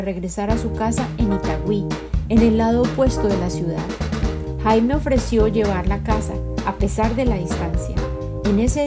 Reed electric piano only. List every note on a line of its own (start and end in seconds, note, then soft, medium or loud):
0.49 1.04 D#4 medium
0.49 1.05 G4 medium
0.49 1.05 A#4 medium
1.19 1.29 D#4 medium
1.19 1.29 G4 medium
1.19 1.30 A#4 medium
1.30 2.04 D#4 medium
1.30 2.05 G4 medium
1.30 2.05 A#4 medium
2.36 2.91 D#4 medium
2.36 2.92 G4 medium
2.36 2.92 A#4 medium
3.05 3.15 D#4 medium
3.05 3.16 G4 medium
3.05 3.16 A#4 medium
3.17 3.91 D#4 medium
3.17 3.92 G4 medium
3.17 3.92 A#4 medium
4.22 4.96 D#4 medium
4.22 4.96 G4 medium
4.22 4.97 A#4 medium
5.39 5.95 D#4 medium
5.39 5.95 G4 medium
5.39 5.96 C5 medium
6.09 6.83 D#4 medium
6.09 6.84 G4 medium
6.09 6.85 C5 medium
7.26 7.82 D#4 medium
7.26 7.82 G4 medium
7.26 7.83 A#4 medium
7.50 7.73 D5 medium
7.50 7.73 F5 medium
7.73 8.02 C5 medium
7.73 8.18 D#5 medium
7.96 8.70 D#4 medium
7.96 8.71 G4 medium
7.96 8.03 B4 medium
8.03 8.74 C5 medium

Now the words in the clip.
regresar a su casa en Itagüí, en el lado opuesto de la ciudad. Jaime ofreció llevarla a casa, a pesar de la distancia. En ese